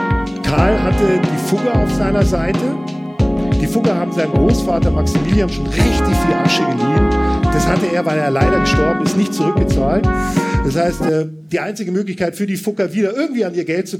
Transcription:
0.00 0.47 F#3 medium
0.00 0.47 G#3 medium
0.00 0.48 A#3 medium
0.00 0.48 C#4 loud
0.00 0.22 A#4 medium
0.00 0.56 A#4 medium
0.00 0.56 F5 medium
0.00 3.15 F#5 medium
0.00 0.54 C#6 medium
0.11 kick loud
0.26 closed hi-hat medium
0.26 sleigh bells medium
0.44 0.56 D#1 medium
0.56 0.85 G#1 loud
0.56 1.63 D#3 loud
0.56 1.20 D#3 loud
0.56 1.63 F#3 medium
0.56 1.63 A#3 medium
0.56 1.64 C4 loud
0.56 1.20 C4 loud
0.56 3.16 G#4 medium
0.56 1.20 G#4 loud
0.56 5.76 D#5 medium
0.56 3.16 C6 medium
0.56 kick loud
0.56 closed hi-hat loud
0.56 sleigh bells soft
0.91 kick medium
0.91 closed hi-hat medium
0.91 sleigh bells medium
1.09 snare soft
1.23 1.50 A#3 medium
1.23 1.50 F#4 medium
1.23 1.50 A#4 loud
1.23 snare loud
1.23 closed hi-hat medium
1.23 sleigh bells medium
1.56 2.18 D#3 medium
1.56 2.18 C4 medium
1.56 2.18 G#4 medium
1.56 closed hi-hat medium
1.56 sleigh bells medium
1.74 2.14 F#1 loud
1.74 3.08 D#3 medium
1.74 3.09 F#3 medium
1.74 3.09 A#3 medium
1.74 3.09 C4 loud
1.74 kick medium
1.89 closed hi-hat medium
1.89 sleigh bells medium
2.21 2.48 F1 medium
2.21 kick loud
2.21 closed hi-hat medium
2.21 sleigh bells medium
2.54 snare loud
2.54 closed hi-hat medium
2.54 sleigh bells medium
2.87 closed hi-hat medium
2.87 sleigh bells medium
3.19 3.46 D#1 loud
3.19 4.25 F3 medium
3.19 4.25 G#3 medium
3.19 4.26 A#3 medium
3.19 4.26 C#4 loud
3.19 5.78 G#4 medium
3.19 5.78 F5 medium
3.19 5.78 C#6 medium
3.19 kick loud
3.19 closed hi-hat loud
3.19 sleigh bells soft
3.37 snare soft
3.52 kick medium
3.52 closed hi-hat medium
3.52 sleigh bells medium
3.84 snare loud
3.84 closed hi-hat medium
3.84 sleigh bells medium
4.17 closed hi-hat medium
4.17 sleigh bells medium
4.33 4.48 D#1 medium
4.33 5.68 F3 loud
4.33 5.69 G#3 medium
4.33 5.69 A#3 medium
4.33 5.69 C#4 loud
4.33 kick medium
4.49 kick medium
4.49 closed hi-hat medium
4.49 sleigh bells medium
4.68 4.80 D#1 loud
4.82 5.09 D#2 loud
4.82 kick medium
4.82 closed hi-hat medium
4.82 sleigh bells medium
5.15 5.30 D#1 loud
5.15 snare loud
5.15 closed hi-hat medium
5.15 sleigh bells medium
5.33 kick loud
5.48 5.62 F#1 medium
5.48 closed hi-hat medium
5.48 sleigh bells medium
5.65 5.78 G#1 medium
5.78 6.07 C#2 loud
5.78 6.85 F3 medium
5.78 6.41 F3 loud
5.78 6.85 G#3 medium
5.78 6.85 C4 medium
5.78 6.41 C#4 loud
5.78 6.86 D#4 medium
5.78 6.41 G#4 loud
5.78 8.38 G#4 medium
5.78 8.38 F5 medium
5.78 8.38 G#5 medium
5.78 10.98 C#6 medium
5.78 kick loud
5.78 closed hi-hat loud
5.78 sleigh bells soft
5.97 6.10 G#4 medium
6.11 6.73 F4 medium
6.11 kick medium
6.11 closed hi-hat medium
6.11 sleigh bells medium
6.31 snare soft
6.45 6.71 F#3 loud
6.45 6.71 A#3 medium
6.45 6.71 A#4 loud
6.45 snare loud
6.45 closed hi-hat medium
6.45 sleigh bells medium
6.78 7.39 F3 medium
6.78 7.39 C#4 medium
6.78 7.39 G#4 medium
6.78 closed hi-hat medium
6.78 sleigh bells medium
6.94 7.36 C2 medium
6.94 8.30 F3 loud
6.94 8.30 G#3 medium
6.94 8.30 C4 medium
6.94 8.30 D#4 loud
6.94 kick medium
7.10 closed hi-hat medium
7.10 sleigh bells medium
7.43 7.70 G#1 loud
7.43 7.72 F4 medium
7.43 kick loud
7.43 closed hi-hat medium
7.43 sleigh bells medium
7.76 snare loud
7.76 closed hi-hat medium
7.76 sleigh bells medium
8.09 closed hi-hat medium
8.09 sleigh bells medium
8.40 8.68 F#1 loud
8.40 9.46 F#3 medium
8.40 9.47 G#3 loud
8.40 9.47 A#3 medium
8.40 9.47 C#4 loud
8.40 9.02 F#4 loud
8.40 kick loud
8.40 closed hi-hat loud
8.59 snare soft
8.73 kick medium
8.73 closed hi-hat medium
9.06 snare loud
9.06 closed hi-hat medium
9.38 9.54 G#4 medium
9.38 closed hi-hat medium
9.55 9.96 F1 medium
9.55 10.91 F#3 medium
9.55 10.91 G#3 medium
9.55 10.91 A#3 medium
9.55 10.91 C#4 loud
9.55 kick medium
9.71 kick medium
9.71 closed hi-hat medium
10.03 10.31 F1 medium
10.03 10.33 F#4 medium
10.03 kick loud
10.03 closed hi-hat medium
10.35 10.65 A#4 medium
10.35 snare loud
10.35 closed hi-hat medium
10.54 kick loud
10.71 closed hi-hat medium
10.87 10.99 D#1 medium
11.00 11.09 D#3 loud
11.00 11.09 F#3 medium
11.00 11.09 A#3 medium
11.00 11.09 C4 loud
11.00 11.09 G#4 loud

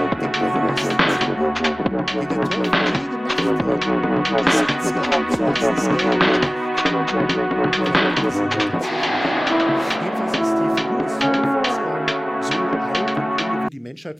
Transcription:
0.00 0.11 E1 medium
0.00 1.82 C#3 medium
0.00 1.82 A3 medium
0.00 1.82 F#4 medium
0.12 1.35 F#1 medium
0.12 kick loud
0.25 low conga medium
0.34 closed hi-hat medium
0.56 muted conga medium
0.69 low conga medium
0.77 closed hi-hat medium
0.90 closed hi-hat soft
0.90 muted conga soft
0.99 snare loud
1.21 closed hi-hat medium
1.21 low conga medium
1.34 1.79 D#2 medium
1.56 shaker medium
1.64 closed hi-hat medium
1.64 shaker medium
1.77 1.85 G#1 medium
1.86 2.94 B1 loud
1.86 8.77 D#3 medium
1.86 8.78 B3 medium
1.86 8.77 F#4 medium
1.86 kick loud
1.99 low conga medium
2.08 closed hi-hat medium
2.30 muted conga medium
2.42 low conga medium
2.51 closed hi-hat medium
2.64 closed hi-hat soft
2.73 snare loud
2.86 shaker medium
2.94 kick loud
2.94 closed hi-hat medium
2.94 low conga medium
3.29 shaker medium
3.38 3.58 A1 loud
3.38 closed hi-hat medium
3.38 muted conga medium
3.60 4.67 B1 loud
3.60 kick loud
3.72 low conga medium
3.82 closed hi-hat medium
4.03 muted conga medium
4.16 low conga medium
4.25 closed hi-hat medium
4.38 closed hi-hat soft
4.38 muted conga soft
4.47 snare loud
4.69 closed hi-hat medium
4.69 low conga medium
4.82 5.01 A1 medium
5.03 5.33 D#2 medium
5.03 shaker medium
5.12 closed hi-hat medium
5.12 shaker medium
5.34 6.41 B1 loud
5.34 kick loud
5.48 low conga medium
5.56 closed hi-hat medium
5.78 muted conga medium
5.90 low conga medium
5.99 closed hi-hat medium
6.12 closed hi-hat soft
6.21 snare loud
6.34 shaker medium
6.42 kick loud
6.42 closed hi-hat medium
6.42 low conga medium
6.77 shaker medium
6.85 7.06 A1 loud
6.85 closed hi-hat medium
6.85 muted conga medium
7.08 8.31 B1 loud
7.08 shaker medium
7.20 low conga medium
7.29 closed hi-hat medium
7.29 high conga medium
7.51 muted conga medium
7.64 low conga loud
7.73 closed hi-hat medium
7.86 closed hi-hat soft
7.86 muted conga soft
7.95 snare loud
8.16 closed hi-hat medium
8.16 low conga medium
8.29 8.74 G#2 medium
8.51 shaker medium
8.60 closed hi-hat medium
8.60 shaker medium
8.73 8.81 C#2 medium
8.73 high conga medium
8.82 13.68 C#3 medium
8.82 13.68 A3 medium
8.82 13.68 F#4 medium
8.82 downlifter medium
9.03 closed hi-hat medium
9.25 muted conga medium
9.47 9.82 E4 medium
9.47 closed hi-hat medium
9.60 closed hi-hat soft
9.68 low conga medium
9.90 closed hi-hat medium
10.34 10.77 E4 medium
10.34 closed hi-hat medium
10.34 muted conga medium
10.77 closed hi-hat medium
11.00 muted conga medium
11.21 11.83 C#4 medium
11.21 closed hi-hat medium
11.34 closed hi-hat soft
11.34 muted conga soft
11.43 low conga medium
11.64 closed hi-hat medium
12.08 closed hi-hat medium
12.51 closed hi-hat medium
12.73 muted conga medium
12.95 closed hi-hat medium
13.08 closed hi-hat soft
13.17 low conga medium
13.38 closed hi-hat medium

